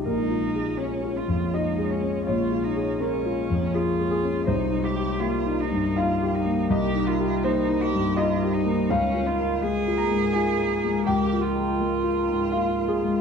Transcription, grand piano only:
\new Staff \with { instrumentName = "Grand piano" } { \time 3/4 \key bes \dorian \tempo 4 = 82 << { bes'2 ees''4 | des''4 bes'4 aes'8 aes'8 | c''2 f''4 | ees''4 c''4 ees''4 |
f''4. bes''8 aes''4 | g''2 f''8 aes'8 | } \\ { \tuplet 3/2 { bes,,8 f'8 aes'8 des'8 f'8 f,8 f'8 aes'8 des'8 } | \tuplet 3/2 { bes,,8 f'8 aes'8 des'8 f'8 f,8 f'8 aes'8 des'8 } | \tuplet 3/2 { c,8 ees'8 g'8 bes8 ees'8 g,8 ees'8 g'8 bes8 } | \tuplet 3/2 { c,8 ees'8 g'8 bes8 ees'8 g,8 ees'8 g'8 bes8 } |
\tuplet 3/2 { des,8 f'8 bes'8 aes8 f'8 aes,8 f'8 bes'8 aes8 } | \tuplet 3/2 { des,8 f'8 bes'8 aes8 f'8 aes,8 f'8 bes'8 aes8 } | } >> }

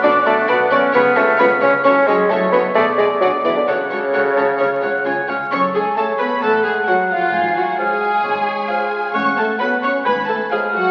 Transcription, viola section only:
\new Staff \with { instrumentName = "Viola section" } { \time 4/4 \key fis \minor \tempo 4 = 132 fis'8 fis'8 fis'8 fis'8 eis'8 eis'8 eis'8 eis'8 | fis'8 fis'8 fis'8 fis'8 gis'8 gis'8 gis'8 gis'8 | fis'8 fis'8 fis'8 fis'8 eis'8 eis'8 eis'8 eis'8 | cis''8 gis'8 a'8 b'8 a'8 gis'8 fis'8 eis'8~ |
eis'8 fis'8 gis'2. | cis''8 a'8 b'8 cis''8 b'8 a'8 gis'8 fis'8 | }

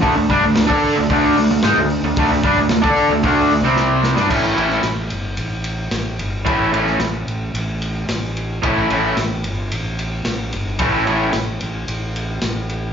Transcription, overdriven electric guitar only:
\new Staff \with { instrumentName = "Overdriven electric guitar" } { \time 4/4 \key a \mixolydian \tempo 4 = 111 <d a>16 <d a>16 <g d'>16 <d a>16 <d a>16 <d' a' d''>8 <d a>16 <d a d'>8 <d a>16 <d a>16 <gis dis'>16 <d a>8 <d a>16 | <d a>16 <d a>16 <g d'>16 <d a>16 <d a>16 <d' a' d''>8 <d a>16 <d a d'>8 <d a>16 <c g c'>4 <g d'>16 | <a, e a cis' e'>8 <a, e a cis' e'>8 r2. | <a, e a cis' e'>8 <a, e a cis' e'>8 r2. |
<a, e a cis' e'>8 <a, e a cis' e'>8 r2. | <a, e a cis' e'>8 <a, e a cis' e'>8 r2. | }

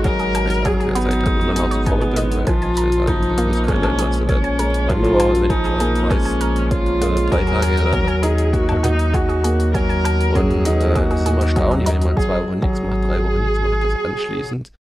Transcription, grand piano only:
\new Staff \with { instrumentName = "Grand piano" } { \clef bass \time 4/4 \key ais \phrygian \tempo 4 = 99 fis8 r8 fis8 b8 gis16 r8. dis'8 gis16 r16 | eis8 r8 eis8 ais8 gis16 r8. cis'8 gis16 r16 | eis8 r8 eis8 ais8 gis16 r8. cis'8 gis16 r16 | fis8 r8 fis8 dis'8 ais16 r8. fis'8 ais16 r16 |
fis8 r8 fis8 dis'8 ais16 r8. fis8 dis''16 r16 | fis16 r8 fis16 r2. | }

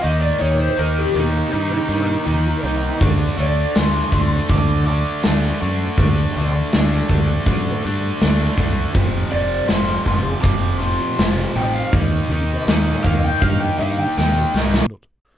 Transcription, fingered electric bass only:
\new Staff \with { instrumentName = "Fingered electric bass" } { \clef bass \time 4/4 \key d \phrygian \tempo 4 = 81 ees,8 ees,8 ees,8 ees,8 g,8 g,8 ees,8 c,8 | d,8 d,8 d,8 d,8 d,4 d,8 fis,8 | d,8 d,8 d,8 d,8 fis,8 g,8 d,8 c,8 | f,,8 f,,8 f,,8 f,,8 f,,4 f,,8 a,,8 |
ees,8 ees,8 ees,8 ees,8 g,8 g,8 ees,8 c,8 | }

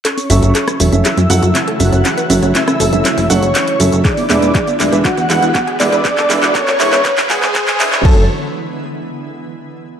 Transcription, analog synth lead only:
\new Staff \with { instrumentName = "Analog synth lead" } { \time 4/4 \key fis \minor \tempo 4 = 120 cis''2 e''4. fis''8~ | fis''4 e''4. cis''4. | d''2 fis''4. d''8~ | d''4 cis''4. gis'4. |
a'8 r2. r8 | }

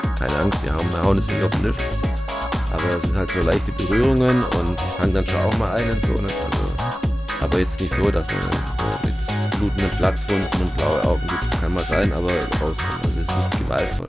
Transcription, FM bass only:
\new Staff \with { instrumentName = "FM bass" } { \clef bass \time 4/4 \key gis \minor \tempo 4 = 120 r8. b,,16 b,,16 b,,16 gis,16 r16 b,,8 gis,8 b,16 b,,8 gis,,16 | r8. ais,,16 ais,,16 ais,,16 gis,16 r16 ais,,16 r8 ais,,8. gis,,16 gis,,16~ | gis,,8 r16 gis,,16 gis,,16 gis,,16 fis,16 r16 gis,,8 fis,8 gis,16 gis,,8 fis,,16 | r8. cis,16 cis,16 cis,16 b,16 r16 cis,16 r8 cis,8. b,,16 b,,16~ |
b,,8 r16 b,,16 b,,16 b,,16 gis,16 r16 b,,8 gis,8 b,16 b,,8 gis,,16 | r8. ais,,16 ais,,16 ais,,16 gis,16 r16 ais,,16 r8 ais,,8. gis,,16 gis,,16~ | gis,,8 r16 gis,,16 gis,,16 gis,,16 fis,16 r16 gis,,8 fis,8 gis,16 gis,,8 fis,,16 | }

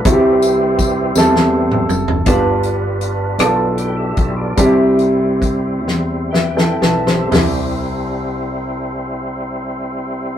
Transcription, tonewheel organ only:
\new Staff \with { instrumentName = "Tonewheel organ" } { \time 6/8 \key c \major \tempo 4. = 49 << { <e' g' c''>2~ <e' g' c''>8 r8 | r2 <b' g''>16 <g' e''>8 <f' d''>16~ | <f' d''>16 r4. r16 <b' g''>8 <g' e''>16 <e' c''>16~ | <e' c''>16 r2 r8. | } \\ { <e g c'>4. r8 <e g c'>8 r8 | <g d' f' a' b'>2. | <g c' d' e' c''>2. | <g c' e' c''>2. | } >> }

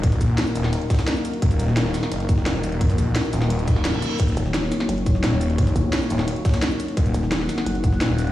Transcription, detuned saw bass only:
\new Staff \with { instrumentName = "Detuned saw bass" } { \clef bass \time 4/4 \key ees \minor \tempo 4 = 173 ees,,8 bes,,8 r8 ees,,8 r2 | ees,,8 ees,,8 ees,,8 r8 ges,,4 ees,,4~ | ees,,8 bes,,8 r8 ees,,8 ees,,4. r8 | ees,,8 r2 r8 ees,,4~ |
ees,,8 r4 ees,,8 r2 | ees,,8 r2 r8 ees,,4 | }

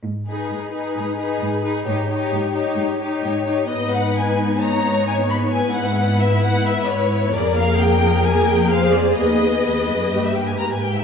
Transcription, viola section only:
\new Staff \with { instrumentName = "Viola section" } { \time 4/4 \key gis \minor \tempo 4 = 131 << { r1 | r1 | dis'1 | e'1 |
gis'1~ | gis'2 g'4. r8 | } \\ { r8 dis'4 dis'4 dis'4 dis'8 | dis'8 dis'4 dis'4 dis'4 dis'8 | b1~ | b1 |
ais1 | b2 bes4. r8 | } >> }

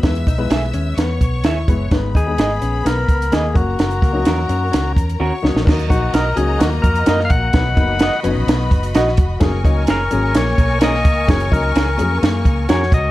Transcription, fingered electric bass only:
\new Staff \with { instrumentName = "Fingered electric bass" } { \clef bass \time 4/4 \key fis \mixolydian \tempo 4 = 128 e,8 b,,8 b,,8 dis,8 e,8 b,,8 dis,8 fis,,8 | gis,,8 dis,8 gis,,8 ais,,8 b,,8 cis,8 dis,8 fis,,8 | fis,,8 cis,8 e,8 fis,8 cis,8 e,8 dis,16 r16 cis,16 ais,,16 | \key fis \major dis,8 ais,,8 b,,8 cis,8 dis,8 eis,8 fis,8 ais,,8 |
b,,8 fis,,8. r16 fis,,16 ais,,16 b,,8 fis,,8 ais,,8 eis,,8 | fis,,8 cis,8 fis,,8 gis,,8 ais,,8 b,,4 cis,8 | fis,,8 cis,8 cis,8 eis,8 fis,8 cis,8 eis,8 cis,8 | }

